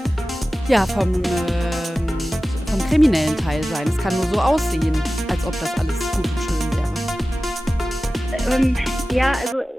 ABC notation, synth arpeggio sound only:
X:1
M:4/4
L:1/16
Q:1/4=126
K:Ebdor
V:1 name="Synth arpeggio sound"
z B, C z B, C z B, C z B, C z B, C z | =A, C z A, C z A, C z A, z A, C z A, A, | F z B, F z B, F z B, F z B, F z B, F | z B, F z B, F z B, F z B, F z B, F z |
B, F z B, F z B, F z B, F z B, F z B, |]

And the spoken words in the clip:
ja, vom, äh, vom kriminellen Teil sein. Es kann nur so aussehen als ob das alles gut und schön wäre. Ähm, ja, also